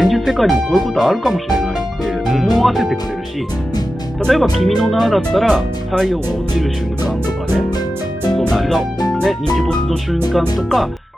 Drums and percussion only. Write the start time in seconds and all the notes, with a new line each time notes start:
0.24 kick, snare
0.49 kick, cross-stick, snare
0.74 snare
0.99 snare
1.24 kick, snare
1.49 kick, cross-stick, snare
1.74 snare
2.00 snare
2.24 kick, snare
2.49 kick, cross-stick, snare
2.74 snare
2.98 cross-stick, snare
3.23 kick, snare
3.48 kick, snare, shaker
3.74 cross-stick, snare, shaker
3.98 snare
4.23 kick, snare, shaker
4.48 kick, cross-stick, snare, shaker
4.74 snare, shaker
4.98 snare
5.23 kick, snare, shaker
5.48 kick, cross-stick, snare, shaker
5.73 snare, shaker
5.98 snare, shaker
6.23 kick, snare, shaker
6.48 kick, cross-stick, snare, shaker
6.73 snare, shaker
6.98 cross-stick, snare, shaker
7.23 kick, snare, shaker
7.48 kick, snare, shaker
7.73 cross-stick, snare, shaker
7.96 snare, shaker
8.21 kick, snare, shaker
8.47 kick, cross-stick, snare, shaker
8.72 snare, shaker
8.97 snare
9.21 kick, snare, shaker
9.46 kick, cross-stick, snare, shaker
9.71 snare, shaker
9.96 snare, shaker
10.22 kick, snare, shaker
10.46 kick, cross-stick, snare, shaker
10.71 snare, shaker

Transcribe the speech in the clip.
現実世界にもこういうことあるかもしれないって思わせてくれるし、例えば君の名だったら、太陽が落ちる瞬間とかね、その日が、はね、日没の瞬間とか、